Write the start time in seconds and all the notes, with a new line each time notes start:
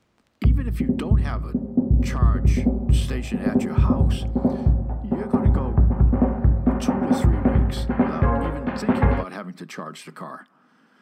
0.44 kick, closed hi-hat, tambourine
0.67 closed hi-hat, tambourine
0.80 snare
0.89 snare, closed hi-hat
1.11 kick, closed hi-hat, tambourine
1.33 closed hi-hat
1.54 snare, closed hi-hat
1.68 tambourine
1.77 snare, closed hi-hat, tambourine
1.90 kick
1.99 snare, closed hi-hat, tambourine
2.12 closed hi-hat, tambourine
2.22 kick, closed hi-hat, tambourine
2.35 snare
2.44 kick, closed hi-hat, tambourine
2.57 snare
2.66 snare, closed hi-hat, tambourine
2.89 kick, closed hi-hat, tambourine
3.02 tambourine
3.11 open hi-hat, tambourine
3.33 snare, closed hi-hat, tambourine
3.46 snare, tambourine
3.54 snare, closed hi-hat, tambourine
3.78 kick, closed hi-hat, tambourine
3.90 snare, closed hi-hat, tambourine
3.99 kick, closed hi-hat, tambourine
4.22 closed hi-hat, tambourine
4.35 snare, tambourine
4.44 snare, closed hi-hat, tambourine
4.66 kick, closed hi-hat, tambourine
4.80 tambourine
4.89 closed hi-hat, tambourine
5.11 snare, closed hi-hat, tambourine
5.24 tambourine
5.33 snare, closed hi-hat, tambourine
5.45 kick
5.55 snare, closed hi-hat, tambourine
5.68 closed hi-hat, tambourine
5.77 kick, closed hi-hat, tambourine
5.90 snare
5.99 kick, closed hi-hat, tambourine
6.13 snare, tambourine
6.22 snare, closed hi-hat, tambourine
6.44 kick, closed hi-hat, tambourine
6.57 tambourine
6.66 snare, closed hi-hat, tambourine
6.88 snare, closed hi-hat, tambourine
7.01 snare, tambourine
7.10 snare, closed hi-hat, tambourine
7.24 kick
7.33 snare, closed hi-hat, tambourine
7.45 snare, closed hi-hat, tambourine
7.55 kick, closed hi-hat, tambourine
7.77 closed hi-hat, tambourine
7.89 snare, tambourine
7.99 snare, closed hi-hat, tambourine
8.22 A#3 C#4 G#4 C5, kick, closed hi-hat, tambourine
8.35 tambourine
8.44 closed hi-hat, tambourine
8.67 snare, closed hi-hat, tambourine
8.79 tambourine
8.89 snare, closed hi-hat, tambourine
9.02 A#3 C#4 G#4 C5, kick
9.11 snare, closed hi-hat, tambourine